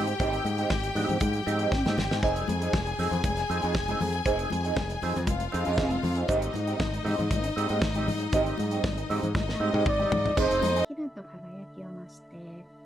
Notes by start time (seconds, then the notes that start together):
Already playing: G#2 C4 G4 G5
0.07 muted clean electric guitar stroke, closed hi-hat
0.20 G#1 C4 D#4 G4, kick, closed hi-hat
0.33 closed hi-hat
0.45 G#2, muted clean electric guitar stroke, closed hi-hat, muted conga, high conga
0.58 C4 D#4 G4, closed hi-hat
0.70 G#1, kick, snare, high conga
0.83 muted clean electric guitar stroke, closed hi-hat
0.95 G#2 C4 D#4 G4, open hi-hat, low conga
1.09 G#2, muted clean electric guitar stroke, closed hi-hat, low conga
1.20 G#2, muted clean electric guitar stroke, kick, closed hi-hat, muted conga, high conga
1.33 muted clean electric guitar stroke, closed hi-hat
1.46 G#2 C4 D#4 G4, closed hi-hat, muted conga
1.59 C4 D#4 G4, closed hi-hat
1.72 G#1, kick, snare, muted conga
1.86 G#2 C4 D#4 G4, snare, high conga
1.98 G#1, snare, muted conga, high conga, low conga
2.11 G#2, muted clean electric guitar stroke, snare
2.23 F1 C4 D#4 G#4 G#5, kick, splash
2.36 closed hi-hat
2.48 F2, closed hi-hat, muted conga, high conga
2.62 C4 D#4 G#4, closed hi-hat
2.73 F1, kick, snare, muted conga, high conga
2.87 muted clean electric guitar stroke, closed hi-hat
2.99 F2 C4 D#4 G#4, open hi-hat, muted conga, low conga
3.11 F2, muted clean electric guitar stroke, closed hi-hat, low conga
3.24 F1, muted clean electric guitar stroke, kick, closed hi-hat, muted conga, high conga
3.37 muted clean electric guitar stroke, snare, closed hi-hat
3.50 F2 C4 D#4 G#4, closed hi-hat, muted conga
3.62 F2 C4 D#4 G#4, closed hi-hat
3.75 F1, muted clean electric guitar stroke, kick, snare, muted conga
3.88 C4 D#4 G#4, closed hi-hat, high conga
4.01 F2, muted clean electric guitar stroke, open hi-hat, high conga, low conga
4.13 muted clean electric guitar stroke, closed hi-hat
4.26 F1 C4 D#4 G#4, kick, closed hi-hat
4.39 closed hi-hat
4.50 F2, muted clean electric guitar stroke, closed hi-hat, muted conga, high conga
4.65 C4 D#4 G#4, closed hi-hat
4.76 F1, kick, snare, muted conga, high conga
4.90 muted clean electric guitar stroke, closed hi-hat
5.02 F2 C4 D#4 G#4, open hi-hat, low conga
5.16 F2, muted clean electric guitar stroke, closed hi-hat, low conga
5.27 F1 F4 F5, muted clean electric guitar stroke, kick, closed hi-hat, muted conga, high conga
5.40 muted clean electric guitar stroke, closed hi-hat
5.52 F2 C4 D#4 G#4, closed hi-hat, muted conga
5.65 F2 C4 D#4 G#4, closed hi-hat
5.77 F1 C4 D#4 G#4, kick, snare, muted conga
5.90 muted clean electric guitar stroke, closed hi-hat, high conga
6.03 F2, muted clean electric guitar stroke, open hi-hat, high conga, low conga
6.15 C4 D#4 G#4, closed hi-hat
6.28 G#1 C4 D#4 G4 D#5, kick, closed hi-hat
6.42 closed hi-hat
6.54 G#2, muted clean electric guitar stroke, closed hi-hat, muted conga, high conga
6.67 C4 D#4 G4, closed hi-hat
6.79 G#1, muted clean electric guitar stroke, kick, snare, muted conga, high conga
6.93 muted clean electric guitar stroke, closed hi-hat
7.05 G#2 C4 D#4 G4, open hi-hat, muted conga, low conga
7.18 G#2, muted clean electric guitar stroke, closed hi-hat, low conga
7.31 G#1, muted clean electric guitar stroke, kick, closed hi-hat, muted conga, high conga
7.44 muted clean electric guitar stroke, closed hi-hat
7.56 G#2 C4 D#4 G4, closed hi-hat
7.69 G#2 C4 D#4 G4, closed hi-hat
7.82 G#1, muted clean electric guitar stroke, kick, snare, muted conga
7.94 C4 D#4 G4, closed hi-hat, high conga
8.07 G#2, open hi-hat, high conga, low conga
8.20 muted clean electric guitar stroke, closed hi-hat
8.33 G#1 C4 D#4 G4, kick, closed hi-hat, muted conga
8.46 closed hi-hat
8.58 G#2, muted clean electric guitar stroke, closed hi-hat, muted conga, high conga
8.71 C4 D#4 G4, closed hi-hat
8.84 G#1, muted clean electric guitar stroke, kick, snare, muted conga, high conga
8.98 muted clean electric guitar stroke, closed hi-hat
9.09 G#2 C4 D#4 G4, open hi-hat, low conga
9.23 G#2, muted clean electric guitar stroke, closed hi-hat, low conga
9.35 G#1 D#4 D#5, muted clean electric guitar stroke, kick, snare, muted conga, high conga
9.49 muted clean electric guitar stroke, snare
9.60 G#2 C4 D#4 G4
9.74 G#2 C4 D#4 G4, high tom
9.86 G#1 D5, muted clean electric guitar stroke, kick, mid tom, muted conga
9.99 C4 D#4 G4, high conga
10.12 G#2, muted clean electric guitar stroke, floor tom, muted conga, high conga, low conga
10.25 muted clean electric guitar stroke, floor tom
10.37 F1 C4 D#4 G#4 C5 D#5, kick, crash, tambourine
10.51 F1, closed hi-hat
10.62 F2, muted clean electric guitar stroke, closed hi-hat, tambourine, muted conga, high conga
10.76 C4 D#4 G#4, closed hi-hat